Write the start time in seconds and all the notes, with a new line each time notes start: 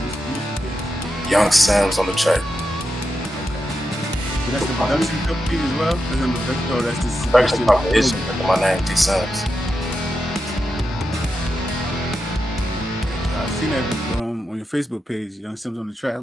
Already playing: D3 A3 D4
0.11 D2 D3 A3 D4, ride
0.33 A2 D3 A3 D4, ride
0.56 E1 E2 B2 E3, kick, ride
0.77 E1, ride
1.00 E1 E2 B2 E3, ride
1.05 G#4 E5
1.23 E1 E2 B2 E3 G#4 E5, ride
1.43 A1 A2 E3, snare, ride
1.48 A3 G4 B4
1.68 A1 G4 B4, kick, ride
1.90 A1 A2 E3 A3, ride
1.96 C#5
2.12 A2 E3 A3, ride
2.35 E1 E2 B2 E3, kick, ride
2.58 E2, ride
2.79 B1 E2 B2 E3, ride
3.01 E2 B2 E3, ride
3.24 D2 D3 A3 D4, snare, ride
3.47 D2, kick, ride
3.69 D2 D3 A3 D4, snare
3.91 A2 D3 A3 D4, snare
4.02 snare
4.13 E1 E2 B2 E3, kick, crash
4.19 E4
4.28 D4 D5
4.36 kick
4.50 E3 E4
4.58 B1 E2 B2 E3 F#3, crash
4.64 F#4
4.81 E2 B2 E3 E4
5.02 A1 A2 E3 A3, snare, crash
5.24 A1 E3 E4, kick
5.46 F#2 A2 E3 A3 C#4 C#5, kick, crash
5.68 A2 E3 A3 E4
5.91 E1 E2 B2 E3, kick, crash
6.13 kick
6.35 E1 E2 B2 E3, crash
6.58 E2 B2 E3
6.79 D2 D3 A3 D4, snare, crash
7.02 D2, kick
7.24 B2 D3 A3 D4, kick, crash
7.45 D2 D3 A3 D4
7.68 E1 E2 B2 E3 E4, kick, crash
7.79 D4 D5
7.91 kick
8.01 E3 E4
8.12 E1 E2 B2 E3 F#3 F#4, crash
8.34 E2 B2 E3 E4
8.56 A1 A2 E3 A3, snare, crash
8.78 A1 E3 E4, kick
9.01 F#2 A2 E3 A3, kick, crash
9.23 A2 E3 G#3 A3 G#4
9.46 E1 E2 B2 E3 F#3 F#4, kick, crash
9.68 E3 E4, kick
9.81 snare
9.91 E1 E2 B2 E3 G#3 G#4, crash
10.13 E2 B2 E3
10.36 D2 D3 A3 D4, snare, crash
10.57 D2, kick
10.78 B2 D3 A3 D4, kick, high tom
11.01 D#2 D3 A3 D4, mid tom
11.13 snare
11.24 E1 E2 B2 E3 F#3 F#4, kick, crash
11.35 E3 E4
11.47 kick
11.57 F#3 F#4
11.68 E1 E2 B2 E3 G#3 G#4, crash
11.84 D4
11.91 E2 B2 E3 E4
12.13 A1 A2 E3 A3, snare, crash
12.35 A1, kick
12.58 F#2 A2 E3 A3, kick, crash
12.81 A2 E3 A3
13.03 E1 E2 B2 E3 F#3 F#4, kick, crash
13.14 E3 E4
13.25 kick
13.35 F#3 F#4
13.46 E1 E2 B2 E3 G#3 G#4, crash
13.68 E2 B2 E3 F#3 F#4
13.91 D2 D3 A3 D4, snare, crash
14.14 D2, kick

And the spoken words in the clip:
What's the YouTube page? Young Sam's on the track. Okay. So that's the production company as well. That's the production company. That's just production company. That's my name, T Sam's. Yeah, because I seen that um, on your Facebook page, Young Sims on the track.